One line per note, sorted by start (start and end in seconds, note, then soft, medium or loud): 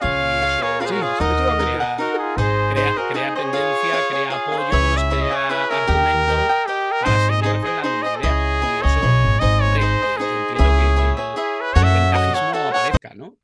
0.01 0.55 C#2 medium
0.01 0.40 F4 medium
0.01 0.40 G#4 medium
0.01 0.41 C#5 medium
0.01 0.65 C#5 medium
0.01 0.64 F5 medium
0.01 0.41 F5 medium
0.41 0.63 F4 soft
0.41 0.62 G#4 soft
0.41 0.61 C#5 medium
0.41 0.61 F5 medium
0.62 0.79 G#4 soft
0.62 0.82 A#4 medium
0.62 0.80 C#5 soft
0.62 0.83 C#5 medium
0.62 0.80 F5 soft
0.80 1.01 F4 medium
0.80 0.87 F4 medium
0.80 1.02 G#4 medium
0.80 0.87 A#4 medium
0.80 1.01 C#5 medium
0.80 1.01 F5 soft
0.85 0.94 G#4 medium
0.85 0.93 C5 soft
0.91 1.05 F#4 medium
0.91 1.04 A#4 medium
1.02 1.23 F4 medium
1.02 1.22 G#4 medium
1.02 1.20 G#4 soft
1.02 1.21 C#5 soft
1.02 1.20 F5 soft
1.20 1.71 D#2 medium
1.20 1.58 D#4 medium
1.20 1.58 A#4 medium
1.20 1.80 A#4 medium
1.20 1.80 D#5 medium
1.20 1.59 D#5 medium
1.20 1.59 F#5 medium
1.59 1.80 D#4 medium
1.59 1.80 A#4 medium
1.59 1.80 D#5 medium
1.59 1.79 F#5 medium
1.80 1.98 A#4 soft
1.80 1.99 D#5 soft
1.80 1.98 F#5 soft
1.98 2.37 D#4 medium
1.98 2.19 F#4 medium
1.98 2.17 A#4 medium
1.98 2.37 A#4 soft
1.98 2.38 D#5 medium
1.98 2.38 F#5 medium
2.19 2.41 F4 medium
2.19 2.39 G#4 medium
2.37 2.88 G#1 medium
2.37 2.75 D#4 medium
2.37 2.76 G#4 medium
2.37 2.77 G#4 medium
2.37 2.75 C5 medium
2.37 2.76 C5 medium
2.37 2.76 D#5 medium
2.76 2.97 D#4 medium
2.76 2.97 G#4 medium
2.76 3.01 G#4 medium
2.76 2.99 C5 medium
2.76 2.96 C5 medium
2.76 2.95 D#5 medium
2.96 3.19 F#4 medium
2.96 3.13 G#4 soft
2.96 3.17 A#4 medium
2.96 3.14 C5 soft
2.96 3.15 D#5 soft
3.14 3.35 D#4 medium
3.14 3.37 D#4 medium
3.14 3.35 G#4 medium
3.14 3.35 C5 soft
3.14 3.34 D#5 medium
3.35 3.52 G#4 soft
3.35 4.29 G#4 medium
3.35 3.53 C5 soft
3.35 4.28 C#5 medium
3.35 3.53 D#5 soft
3.53 3.91 F4 medium
3.53 3.92 G#4 medium
3.53 3.92 C#5 medium
3.53 3.92 F5 medium
3.92 4.14 F4 medium
3.92 4.13 G#4 medium
3.92 4.12 C#5 medium
3.92 4.11 F5 medium
4.13 4.29 G#4 soft
4.13 4.30 C#5 soft
4.13 4.30 F5 soft
4.30 4.52 F4 soft
4.30 4.52 G#4 medium
4.30 4.60 G#4 medium
4.30 4.52 C#5 medium
4.30 4.50 F5 medium
4.52 4.71 G#4 soft
4.52 4.72 C#5 soft
4.52 4.71 F5 soft
4.58 4.72 C5 medium
4.71 5.23 C#2 medium
4.71 5.09 E4 medium
4.71 5.10 G#4 medium
4.71 4.99 C#5 medium
4.71 5.10 C#5 medium
4.71 5.11 E5 medium
4.97 5.24 E5 medium
5.10 5.31 E4 medium
5.10 5.31 G#4 soft
5.10 5.30 C#5 medium
5.10 5.30 E5 medium
5.22 5.38 D#5 medium
5.31 5.49 G#4 soft
5.31 5.49 C#5 soft
5.31 5.50 E5 soft
5.36 5.52 C#5 medium
5.49 5.70 E4 medium
5.49 5.71 G#4 medium
5.49 5.71 B4 medium
5.49 5.70 C#5 medium
5.49 5.69 E5 medium
5.70 5.87 G#4 soft
5.70 6.68 A#4 medium
5.70 5.88 C#5 soft
5.70 5.88 E5 soft
5.87 6.40 D#2 medium
5.87 6.26 G4 medium
5.87 6.27 A#4 medium
5.87 6.29 D#5 medium
5.87 6.28 G5 medium
6.27 6.49 G4 medium
6.27 6.49 A#4 medium
6.27 6.48 D#5 medium
6.27 6.48 G5 medium
6.49 6.67 A#4 soft
6.49 6.67 D#5 soft
6.49 6.67 G5 medium
6.66 6.93 G4 medium
6.66 7.05 G4 medium
6.66 7.06 A#4 medium
6.66 7.05 D#5 medium
6.66 7.06 G5 medium
6.92 7.06 A#4 medium
7.04 7.57 G#1 medium
7.04 7.44 D#4 medium
7.04 7.44 G#4 medium
7.04 7.32 C5 medium
7.04 7.45 C5 medium
7.04 7.45 D#5 medium
7.30 7.42 D#5 medium
7.42 7.65 D#4 medium
7.42 7.52 G#4 medium
7.42 7.65 G#4 soft
7.42 7.65 C5 medium
7.42 7.64 D#5 medium
7.63 7.81 G#4 medium
7.63 7.83 G#4 soft
7.63 7.84 C5 soft
7.63 7.84 D#5 soft
7.83 8.05 D#4 medium
7.83 8.05 G#4 medium
7.83 8.04 C5 medium
7.83 8.03 D#5 medium
8.03 8.22 G#4 soft
8.03 8.23 C5 soft
8.03 8.18 D#5 medium
8.03 8.23 D#5 soft
8.16 8.23 A4 medium
8.22 8.63 C#2 medium
8.22 8.60 E4 medium
8.22 8.84 G#4 medium
8.22 8.62 G#4 medium
8.22 8.62 C#5 medium
8.22 8.62 D#5 medium
8.62 8.83 E4 medium
8.62 8.83 G#4 medium
8.62 8.83 C#5 medium
8.62 8.82 D#5 medium
8.82 9.01 C#2 medium
8.82 9.01 G#4 soft
8.82 9.41 C#5 medium
8.82 9.02 C#5 soft
8.82 9.02 D#5 soft
9.02 9.22 B1 medium
9.02 9.41 E4 medium
9.02 9.41 G#4 medium
9.02 9.42 C#5 medium
9.02 9.41 D#5 medium
9.24 9.40 G#1 medium
9.40 9.93 G#1 medium
9.40 9.80 D#4 medium
9.40 9.80 G#4 medium
9.40 9.80 C5 medium
9.40 9.63 D#5 medium
9.40 9.81 D#5 medium
9.62 9.80 C#5 medium
9.78 10.02 D#4 medium
9.78 10.02 G#4 medium
9.78 10.19 C5 medium
9.78 10.01 C5 medium
9.83 10.01 D#5 medium
10.02 10.19 G#4 soft
10.02 10.20 C5 soft
10.02 10.20 D#5 soft
10.17 10.58 D#4 soft
10.17 10.55 G#4 medium
10.17 10.57 G#4 medium
10.17 10.58 C5 medium
10.17 10.59 D#5 medium
10.55 10.95 E4 medium
10.55 11.13 G#4 medium
10.55 10.96 G#4 medium
10.55 10.96 C#5 medium
10.55 10.97 E5 medium
10.59 11.10 C#2 medium
10.96 11.18 E4 medium
10.96 11.18 G#4 soft
10.96 11.17 C#5 medium
10.96 11.16 E5 medium
11.17 11.35 G#4 soft
11.17 11.36 C#5 soft
11.17 11.36 E5 medium
11.34 11.75 E4 medium
11.34 11.63 G#4 medium
11.34 11.76 G#4 medium
11.34 11.75 C#5 medium
11.34 11.76 E5 medium
11.61 11.75 B4 medium
11.74 12.27 F#2 medium
11.74 12.13 F#4 medium
11.74 12.14 A4 medium
11.74 11.85 C#5 loud
11.74 12.14 C#5 medium
11.74 12.14 F#5 medium
11.84 12.14 E5 medium
12.13 12.36 F#4 medium
12.13 12.35 A4 medium
12.13 12.34 C#5 medium
12.13 12.36 D#5 medium
12.13 12.34 F#5 medium
12.35 12.52 A4 soft
12.35 12.55 C#5 medium
12.35 12.53 C#5 soft
12.35 12.53 F#5 soft
12.53 12.75 F#4 soft
12.53 12.74 A4 medium
12.53 12.74 C#5 medium
12.53 12.73 F#5 medium
12.72 12.93 A4 soft
12.72 12.91 C#5 medium
12.72 12.94 C#5 soft
12.72 12.93 F#5 soft
12.91 12.97 G#2 medium
12.91 12.97 D#4 medium
12.91 12.97 G#4 medium
12.91 12.97 C5 medium